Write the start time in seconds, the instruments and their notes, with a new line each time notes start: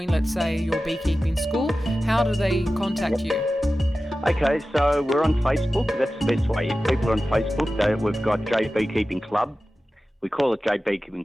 0.08 upright bass D2, synth pluck D4, kick, shaker
0.25 shaker
0.40 synth pluck D5, claves, shaker
0.57 shaker
0.72 synth pluck C#5, cross-stick, shaker
0.89 claves, shaker
1.04 upright bass D2, synth pluck D4, shaker
1.22 kick, shaker
1.37 synth pluck D5, claves, shaker
1.54 synth pluck D4
1.69 kick, cross-stick, shaker
1.86 upright bass A1, synth pluck A3, claves, shaker
2.02 shaker
2.18 synth pluck D5, shaker
2.34 claves, shaker
2.50 synth pluck F4, shaker
2.66 upright bass D2, synth pluck D4, shaker
2.83 claves, shaker
2.98 synth pluck D5, shaker
3.15 shaker
3.30 synth pluck C#5, cross-stick, claves, shaker
3.48 shaker
3.63 upright bass D2, synth pluck D4, shaker
3.80 kick, claves, shaker
3.95 synth pluck D5, shaker
4.12 synth pluck D4
4.27 kick, cross-stick, claves, shaker
4.44 synth pluck A3, shaker
4.60 shaker
4.76 synth pluck D5, kick, claves, shaker
4.92 shaker
5.09 synth pluck F4, shaker
5.23 upright bass A1, synth drone C#3 A3 G4, synth pluck C#4, kick, claves, shaker
5.41 shaker
5.56 synth pluck C#5, shaker
5.73 claves, shaker
5.89 synth pluck C#5, cross-stick, cajon slap, shaker
6.06 shaker
6.21 upright bass A1, synth pluck C#4, claves, shaker
6.38 kick, cajon slap, shaker
6.53 synth pluck C#5, shaker
6.69 synth pluck C#4, cajon slap, claves
6.85 kick, cross-stick, shaker
7.02 upright bass G1, synth pluck A3, cajon bass, shaker
7.17 claves, shaker
7.34 synth pluck C#5, cajon bass, shaker
7.50 shaker
7.67 synth pluck E4, claves, shaker
7.82 upright bass A1, synth pluck C#4, shaker
7.99 shaker
8.14 synth pluck C#5, claves, shaker
8.32 shaker
8.46 synth pluck C#5, cross-stick, cajon slap, shaker
8.63 cajon bass, claves, shaker
8.79 upright bass A1, synth pluck C#4, shaker
8.96 cajon bass, kick, cajon slap, shaker
9.11 synth pluck C#5, claves, shaker
9.28 synth pluck C#4
9.43 kick, cross-stick, shaker
9.60 synth pluck A3, claves, shaker
9.76 upright bass E1, shaker
9.92 synth pluck C#5, cajon bass, kick, shaker
10.08 claves, shaker
10.24 synth pluck E4, cajon slap, shaker